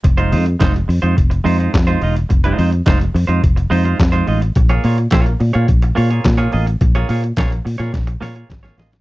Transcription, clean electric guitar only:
\new Staff \with { instrumentName = "Clean electric guitar" } { \time 4/4 \key f \minor \tempo 4 = 106 r16 <aes ees' f' c''>16 <aes ees' f' c''>16 r16 <aes ees' f' c''>16 r8 <aes ees' f' c''>16 r8 <aes ees' f' c''>16 <aes ees' f' c''>16 r16 <aes ees' f' c''>16 <aes ees' f' ees''>16 r16 | r16 <aes ees' f' c''>16 <aes ees' f' c''>16 r16 <aes ees' f' c''>16 r8 <aes ees' f' c''>16 r8 <aes ees' f' c''>16 <aes ees' f' c''>16 r16 <aes ees' f' c''>16 <aes ees' f' ees''>16 r16 | r16 <bes f' aes' des''>16 <bes f' aes' des''>16 r16 <bes f' aes' des''>16 r8 <bes f' aes' des''>16 r8 <bes f' aes' des''>16 <bes f' aes' des''>16 r16 <bes f' aes' des''>16 <bes f' aes' ees''>16 r16 | r16 <bes f' aes' des''>16 <bes f' aes' des''>16 r16 <bes f' aes' des''>16 r8 <bes f' aes' des''>16 r8 <bes f' aes' des''>16 <bes f' des''>16 r16 <bes f' aes' des''>16 <bes f' aes' ees''>16 r16 | }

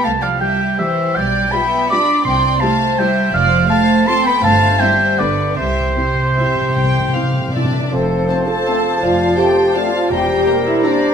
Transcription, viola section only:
\new Staff \with { instrumentName = "Viola section" } { \time 3/4 \key c \major \tempo 4 = 161 r4 <g g'>4 <g g'>4 | r4 <g f'>4 <g f'>4 | r4 <g e'>4 <g e'>4 | r4 <a f'>4 <a f'>4 |
r4 <c' e'>4 <b d'>4 | r4 <c' e'>4 <c' e'>4 | r4 <c' e'>4 <c' d' e'>4 | \key f \major c'4. a'4. |
f'4 g'4 f'4 | g'4. e'8 d'4 | }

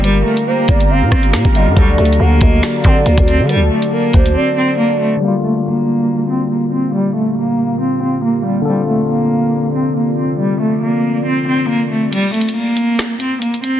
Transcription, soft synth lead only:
\new Staff \with { instrumentName = "Soft synth lead" } { \time 4/4 \key g \minor \tempo 4 = 139 bes'4 c''8 d''8 f''4. ees''8 | d''4 fis''8 ees''8 d''2 | a'4 bes'8 c''8 d''2 | r1 |
r1 | r1 | r1 | r1 | }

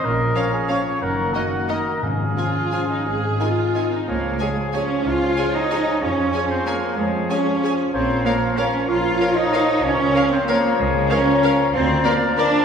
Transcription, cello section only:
\new Staff \with { instrumentName = "Cello section" } { \time 3/4 \key des \major \tempo 4 = 184 bes,4 r2 | ges,4 r2 | aes,4 r2 | aes,4 r2 |
bes4 aes4 des'4 | f'4. ees'4. | des'4. c'8 bes4 | aes4 des'4. r8 |
c'4 bes4 des'4 | f'4. ees'4. | des'4. c'8 bes4 | aes4 des'4. r8 |
\key bes \lydian c'4 bes4 d'4 | }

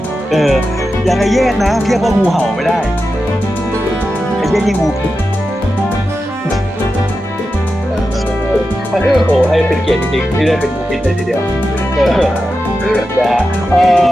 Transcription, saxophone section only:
\new Staff \with { instrumentName = "Saxophone section" } { \time 4/4 \key c \major \tempo 4 = 205 r1 | r8 a8~ \tuplet 3/2 { a16 g8. a8~ a16 a8. b8~ } b8. r16 | r1 | r8 a8 b8 a8 b4 a8. r16 |
r1 | r8 d'8~ \tuplet 3/2 { d'16 c'4 g16~ g4~ g16 a16~ a8 b4 } | r1 | r1 |
r1 | r1 | r1 | r1 | }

